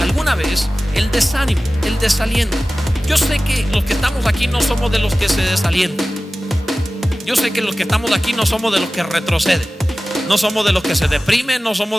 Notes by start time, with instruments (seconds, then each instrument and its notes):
0.01 snare
0.09 detuned saw bass G1, analog synth pad G3 D4 A4 A#4, kick, closed hi-hat, ride
0.18 snare, closed hi-hat, ride
0.27 detuned saw bass D2, closed hi-hat, ride
0.35 snare
0.44 detuned saw bass G1, snare, closed hi-hat, open hi-hat
0.61 snare, closed hi-hat, ride
0.79 closed hi-hat, ride
0.87 snare
0.96 kick, snare, closed hi-hat, open hi-hat
1.13 snare, closed hi-hat, open hi-hat
1.22 kick, closed hi-hat, ride
1.31 detuned saw bass A#1, closed hi-hat, ride
1.48 kick, closed hi-hat, ride
1.57 snare, closed hi-hat
1.65 detuned saw bass D2, closed hi-hat, ride
1.74 ride
1.83 detuned saw bass G1, snare, closed hi-hat, ride
2.00 closed hi-hat, ride
2.09 ride
2.17 closed hi-hat, ride
2.26 snare
2.35 kick, closed hi-hat, ride
2.52 snare, closed hi-hat, ride
2.61 kick, closed hi-hat, ride
2.69 detuned saw bass D2, snare, closed hi-hat, open hi-hat
2.78 snare, open hi-hat
2.87 detuned saw bass G1, analog synth pad D5, kick, closed hi-hat, ride
2.95 snare, closed hi-hat, ride
3.04 detuned saw bass D2, closed hi-hat, ride
3.13 snare
3.21 detuned saw bass G1, snare, closed hi-hat, open hi-hat
3.39 snare, closed hi-hat, ride
3.56 closed hi-hat, ride
3.65 snare
3.73 kick, closed hi-hat, ride
3.91 snare, closed hi-hat, ride
3.99 kick, closed hi-hat, ride
4.08 detuned saw bass A#1, closed hi-hat, ride
4.25 kick, closed hi-hat, ride
4.34 snare, closed hi-hat
4.43 detuned saw bass D2, closed hi-hat, ride
4.51 closed hi-hat, ride
4.60 detuned saw bass G1, snare, closed hi-hat, ride
4.77 closed hi-hat, ride
4.86 ride
4.95 closed hi-hat, ride
5.04 snare
5.12 kick, snare, closed hi-hat, open hi-hat
5.21 snare, open hi-hat
5.30 snare, closed hi-hat, open hi-hat
5.38 kick, snare, closed hi-hat, open hi-hat
5.47 detuned saw bass G2, snare, closed hi-hat, ride
5.64 analog synth pad A#4, kick, closed hi-hat, ride
5.73 snare, closed hi-hat, ride
5.82 closed hi-hat, ride
5.90 snare
5.99 snare, closed hi-hat, open hi-hat
6.16 snare, closed hi-hat, ride
6.34 closed hi-hat, ride
6.42 snare
6.51 kick, snare, closed hi-hat, open hi-hat
6.68 snare, closed hi-hat, open hi-hat
6.77 kick, closed hi-hat, ride
6.86 closed hi-hat, ride
7.03 kick, closed hi-hat, ride
7.12 snare, closed hi-hat
7.20 closed hi-hat, ride
7.29 ride
7.38 snare, closed hi-hat, ride
7.55 closed hi-hat, ride
7.64 ride
7.72 closed hi-hat, ride
7.81 snare
7.90 kick, closed hi-hat, ride
8.07 snare, closed hi-hat, ride
8.16 kick, closed hi-hat, ride
8.24 snare, closed hi-hat, open hi-hat
8.33 snare, open hi-hat
8.42 analog synth pad C5, kick, closed hi-hat, ride
8.50 snare, closed hi-hat, ride
8.59 closed hi-hat, ride
8.68 snare
8.76 snare, closed hi-hat, open hi-hat
8.94 snare, closed hi-hat, ride
9.11 closed hi-hat, ride
9.20 snare
9.28 kick, closed hi-hat, ride
9.46 snare, closed hi-hat, ride
9.54 kick, closed hi-hat, ride
9.63 closed hi-hat, ride
9.80 kick, closed hi-hat, ride
9.89 snare, closed hi-hat
9.98 snare, closed hi-hat, open hi-hat
10.06 snare, closed hi-hat, open hi-hat
10.11 snare, open hi-hat
10.15 snare, closed hi-hat, ride
10.32 closed hi-hat, ride
10.41 ride
10.50 closed hi-hat, ride
10.58 ride
10.67 kick, closed hi-hat, ride
10.76 ride
10.84 snare, closed hi-hat, ride
10.93 kick, closed hi-hat, ride
11.02 detuned saw bass G1, analog synth pad G3 D4 A4 A#4, kick, crash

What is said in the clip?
alguna vez el desánimo, el desaliento. Yo sé que los que estamos aquí no somos de los que se desalientan. Yo sé que los que estamos aquí no somos de los que retroceden. No somos de los que se deprimen, no somos